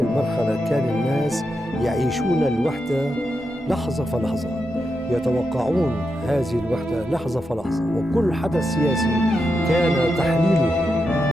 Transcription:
0.02 grand piano A2, cello E3, violin E5
0.45 grand piano A3 E4 C5
0.89 grand piano A3 E4 C5, violin G5
1.30 grand piano A3 E4 C5, violin A5
1.72 grand piano D2, violin G5
1.76 cello B3
2.20 grand piano B3 D4 B4
2.65 grand piano B3 D4 B4, cello B3, violin F5
3.15 grand piano B3 D4 B4
3.66 grand piano E2, cello A3, violin E5
4.21 grand piano A3 C4 C5
4.72 grand piano A3 C4 C5, cello C4
5.24 grand piano A3 C4 C5
5.71 grand piano E2, cello D4
6.21 grand piano G#3 E4 B4, cello E4
6.70 grand piano G#3 E4 B4
7.19 grand piano G#3 E4 B4
7.65 grand piano A1
7.88 grand piano E4
8.10 grand piano E2
8.30 grand piano E4
8.53 cello A3, grand piano C5, violin A5
8.75 grand piano E4
8.96 grand piano E2
9.18 grand piano A3
9.35 grand piano E2, cello F3, violin F5
9.59 grand piano E4
9.78 grand piano E2
10.02 grand piano E4
10.22 cello E3, grand piano C5, violin E5
10.42 grand piano E4
10.64 grand piano E2
10.86 grand piano A3
11.07 grand piano B1, cello D3, violin D5

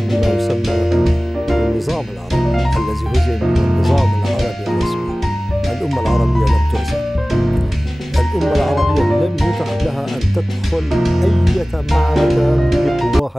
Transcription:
Already playing: upright bass G#2
0.08 grand piano D4 G4 A#4 D5, snare
0.22 upright bass G2, grand piano F4 D5 F5, ride
0.26 grand piano A#4
0.50 ride
0.64 upright bass F2, grand piano F4 A#4 D5 F5, hi-hat pedal, ride
0.91 grand piano C3 F3 A#3 D#4, ride
1.06 upright bass D#2, ride
1.34 grand piano D4 G4 A#4 D5
1.47 upright bass D2, grand piano D3 G3 C4 F4 A#4 D5 F5, ride
1.89 upright bass A#1, hi-hat pedal, ride
2.30 upright bass C2, grand piano C3 F3 A#3 D#4 A#5, hi-hat pedal, ride
2.44 grand piano D5
2.54 grand piano F5, snare
2.65 grand piano A#5
2.72 upright bass D2, grand piano C6, ride
3.06 grand piano G5
3.14 upright bass D#2, grand piano F5, hi-hat pedal, ride
3.41 grand piano C3 F3 A#3 D#4
3.55 upright bass F2, ride
3.83 grand piano A5, snare
3.97 upright bass G2, grand piano A#5, ride
4.24 grand piano D5, snare, ride
4.38 upright bass G#2, grand piano F5, hi-hat pedal, ride
4.66 grand piano F3 A#3 D#4 G#4 A#5, ride
4.80 upright bass A#2, grand piano C6, ride
5.07 grand piano G5, muted upright bass stroke
5.22 upright bass G2, grand piano A#5, ride
5.49 grand piano D5, kick
5.63 upright bass F2, grand piano F5, hi-hat pedal, ride
5.91 grand piano A#5, ride
6.05 upright bass C2, grand piano C3 F3 A#3 D#4 C6, ride
6.35 grand piano B5
6.47 upright bass D2, grand piano A#5, ride
6.73 grand piano G5, snare
6.88 upright bass A#1, grand piano D5, hi-hat pedal, ride
7.15 grand piano C5, kick
7.30 upright bass G1, grand piano C3 F3 A#3 D#4, ride
7.57 kick
7.71 upright bass D2, ride
7.86 snare
8.00 snare
8.13 upright bass D#2, grand piano A#5, hi-hat pedal, ride
8.41 grand piano D#3 G#3 D4 G4, ride
8.46 grand piano G5
8.55 upright bass F2, grand piano F5, snare, ride
8.68 grand piano G#5
8.77 grand piano C6
8.82 kick
8.89 grand piano A5
8.96 upright bass G2, grand piano D3 G3 C4 F4 A#5, ride
9.10 grand piano D5
9.38 upright bass G#2, grand piano A#4 F5 G5 A#5, hi-hat pedal, ride
9.52 snare
9.66 grand piano G4 A#4 D5 G5, snare, ride
9.80 upright bass A#2, ride
10.06 snare
10.21 upright bass G2, ride
10.49 snare
10.64 upright bass D#2, hi-hat pedal, ride
10.78 upright bass D2
10.91 upright bass A#1, grand piano C3 F3 A#3 D#4, ride
11.05 upright bass F2, ride
11.47 upright bass A#1, snare, ride
11.74 kick
11.89 upright bass D2, grand piano A#4 F5 G5 A#5, hi-hat pedal, ride
12.15 grand piano D3 G3 C4 F4 G4 A#4 D5 G5, snare, ride
12.30 upright bass C2, ride
12.58 grand piano D#5
12.71 upright bass A#1, grand piano D3 G3 C4 F4 D5, ride
12.87 grand piano F5
12.98 grand piano A#5, ride
13.13 upright bass D2, grand piano D3 G3 C4 F4 D6, snare, hi-hat pedal, ride

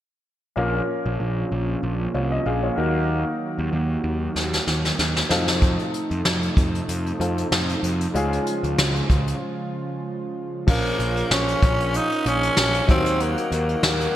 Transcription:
0.56 picked electric bass A#1, analog synth pad F3 A#3 C#4 F4, grand piano A#3 C#4 F4 A#4
1.06 picked electric bass A#1
1.20 picked electric bass A#1
1.52 picked electric bass A#1
1.83 picked electric bass A#1
2.14 picked electric bass C2, grand piano F4 C#5
2.32 grand piano D#5
2.46 picked electric bass A#1, grand piano G#4 F5
2.63 grand piano F4 C#5
2.76 picked electric bass D#2, analog synth pad D#3 F#3 F#4, grand piano A#3 D#4 F#4 A#4
3.59 picked electric bass D#2
3.73 picked electric bass D#2
4.04 picked electric bass D#2
4.36 picked electric bass D#2, snare
4.53 snare
4.67 picked electric bass D#2, snare
4.85 snare
4.99 picked electric bass D#2, snare
5.16 snare
5.29 picked electric bass F2, analog synth pad C3 F3 A3 D#4, grand piano C4 D#4 F4 A4, snare
5.48 snare
5.62 kick, closed hi-hat
5.79 closed hi-hat
5.94 closed hi-hat
6.11 picked electric bass F2, closed hi-hat
6.25 picked electric bass F2, snare
6.43 closed hi-hat
6.57 picked electric bass F2, kick, closed hi-hat
6.75 closed hi-hat
6.88 picked electric bass F2, closed hi-hat
7.06 closed hi-hat
7.20 picked electric bass F2, grand piano C4 D#4 F4 A4, closed hi-hat
7.38 closed hi-hat
7.51 picked electric bass F2, snare
7.69 closed hi-hat
7.83 picked electric bass F2, closed hi-hat
8.01 closed hi-hat
8.14 picked electric bass C#2, analog synth pad C#3 G#3 F4, grand piano G#3 C#4 F4 G#4, closed hi-hat
8.33 closed hi-hat
8.46 closed hi-hat
8.63 picked electric bass C#2, closed hi-hat
8.78 picked electric bass C#2, snare
8.96 closed hi-hat
9.10 picked electric bass C#2, kick, closed hi-hat
9.27 closed hi-hat
10.67 picked electric bass A#1, grand piano F3 A#3 C#4 F4, tenor saxophone A#3, analog synth pad C#4 F4 A#4 F5, kick, crash
10.85 closed hi-hat
10.99 picked electric bass A#1, closed hi-hat
11.16 closed hi-hat
11.31 picked electric bass A#1, tenor saxophone C#4, snare
11.48 closed hi-hat
11.63 picked electric bass A#1, kick, closed hi-hat
11.80 closed hi-hat
11.94 tenor saxophone D#4, closed hi-hat
12.11 closed hi-hat
12.26 picked electric bass A#1, tenor saxophone C#4, closed hi-hat
12.43 closed hi-hat
12.57 picked electric bass A#1, snare
12.74 closed hi-hat
12.88 picked electric bass D#2, grand piano D#3 F#3 A#3 D#4, tenor saxophone C4, analog synth pad D#4 F#4 F#5, kick, closed hi-hat
13.06 closed hi-hat
13.20 tenor saxophone A#3, closed hi-hat
13.37 closed hi-hat
13.52 picked electric bass D#2, tenor saxophone A#3, closed hi-hat
13.69 closed hi-hat
13.83 picked electric bass D#2, snare
14.01 closed hi-hat

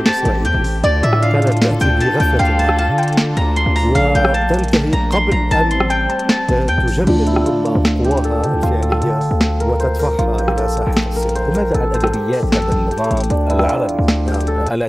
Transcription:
Already playing: string section A3 C4 G4, guzheng G5 C6
0.06 guzheng A5, snare, closed hi-hat
0.25 808-style bass A1, closed hi-hat
0.45 808-style bass E2, guzheng G5, closed hi-hat
0.54 808-style bass A1
0.64 open hi-hat
0.84 808-style bass D2, string section D3 D4 F4 A4, synth pluck D5, guzheng D5, closed hi-hat
1.03 808-style bass A2, guzheng E5, closed hi-hat
1.13 cross-stick
1.22 guzheng F5, closed hi-hat
1.42 closed hi-hat
1.47 closed hi-hat
1.52 closed hi-hat
1.57 closed hi-hat
1.62 snare, closed hi-hat
1.81 808-style bass D2, guzheng G5, closed hi-hat
2.01 guzheng A5, closed hi-hat
2.20 808-style bass D2, guzheng G5, closed hi-hat
2.39 808-style bass D2, guzheng F5, synth pluck G5, closed hi-hat
2.59 guzheng A5, closed hi-hat
2.69 cross-stick
2.78 synth pluck F5, guzheng A5, closed hi-hat
2.88 808-style bass D3
2.98 synth pluck G5, closed hi-hat
3.03 closed hi-hat
3.08 closed hi-hat
3.12 closed hi-hat
3.17 snare, closed hi-hat
3.37 808-style bass D2, guzheng A#5, closed hi-hat
3.56 guzheng C6, closed hi-hat
3.66 808-style bass D2
3.76 guzheng A#5, open hi-hat
3.95 808-style bass A#1, string section A3 A#3, guzheng F5, synth pluck F5, closed hi-hat
4.15 808-style bass A#1, guzheng G5, closed hi-hat
4.25 cross-stick
4.34 guzheng A5, closed hi-hat
4.54 closed hi-hat
4.59 closed hi-hat
4.64 closed hi-hat
4.68 closed hi-hat
4.73 snare, closed hi-hat
4.93 808-style bass A#1, guzheng A#5, closed hi-hat
5.12 guzheng C6, closed hi-hat
5.32 808-style bass A#1, guzheng A#5, closed hi-hat
5.51 808-style bass A1, string section G3 C4, synth pluck A5, guzheng A5, closed hi-hat
5.71 guzheng C6, closed hi-hat
5.80 cross-stick
5.90 synth pluck G5, guzheng G5, closed hi-hat
6.10 synth pluck A5, closed hi-hat
6.19 closed hi-hat
6.29 guzheng A5, snare, closed hi-hat
6.48 808-style bass A1, closed hi-hat
6.68 808-style bass E2, guzheng G5, closed hi-hat
6.78 808-style bass A1
6.87 open hi-hat
7.04 808-style bass D2, synth keys D3 A3, guzheng D4, closed hi-hat, crash
7.09 synth keys F4
7.27 guzheng E4, closed hi-hat
7.36 cross-stick
7.46 guzheng F4, closed hi-hat
7.65 closed hi-hat
7.75 808-style bass D2
7.85 cross-stick, snare, closed hi-hat
8.04 guzheng G4, closed hi-hat
8.11 closed hi-hat
8.17 closed hi-hat
8.24 guzheng A4, closed hi-hat
8.43 808-style bass D3, guzheng G4, closed hi-hat
8.53 808-style bass D2
8.63 808-style bass D2, guzheng F4, closed hi-hat
8.83 guzheng A4, closed hi-hat
8.92 cross-stick
9.02 808-style bass D3, guzheng A4, closed hi-hat
9.21 open hi-hat
9.31 808-style bass D2
9.41 cross-stick, snare, closed hi-hat
9.60 guzheng A#4, closed hi-hat
9.80 guzheng C5, closed hi-hat
9.99 guzheng A#4, open hi-hat
10.18 808-style bass A#1, guzheng F4, closed hi-hat
10.38 guzheng G4, closed hi-hat
10.48 cross-stick
10.57 guzheng A4, closed hi-hat
10.77 closed hi-hat
10.87 808-style bass A#1
10.97 cross-stick, snare, closed hi-hat
11.16 guzheng A#4, closed hi-hat
11.23 closed hi-hat
11.29 closed hi-hat
11.35 guzheng C5, closed hi-hat
11.55 guzheng A#4, closed hi-hat
11.75 808-style bass A1, guzheng A4, closed hi-hat
11.94 guzheng C5, closed hi-hat
12.00 cross-stick, closed hi-hat
12.07 closed hi-hat
12.13 guzheng G4, closed hi-hat
12.33 open hi-hat
12.43 808-style bass A1
12.52 guzheng A4, snare, closed hi-hat
12.62 closed hi-hat
12.72 808-style bass A1, closed hi-hat
12.91 guzheng G4, closed hi-hat
12.98 closed hi-hat
13.04 closed hi-hat
13.11 808-style bass A1, closed hi-hat
13.17 closed hi-hat
13.21 closed hi-hat
13.24 closed hi-hat
13.30 808-style bass D2, guzheng D4, closed hi-hat
13.50 guzheng E4, closed hi-hat
13.59 cross-stick
13.69 guzheng F4, closed hi-hat
13.89 closed hi-hat
13.99 808-style bass D2
14.08 cross-stick, snare, closed hi-hat
14.28 guzheng G4, closed hi-hat
14.34 closed hi-hat
14.41 closed hi-hat
14.47 guzheng A4, closed hi-hat
14.67 808-style bass D3, guzheng G4, closed hi-hat

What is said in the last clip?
الإسرائيلي كانت تأتي بغفلة عنها وتنتهي قبل أن آه، تجند الأمة قواها الفعلية وتدفعها إلى ساحة الصراع وماذا عن أدبيات هذا النظام العربي؟ نعم. ألا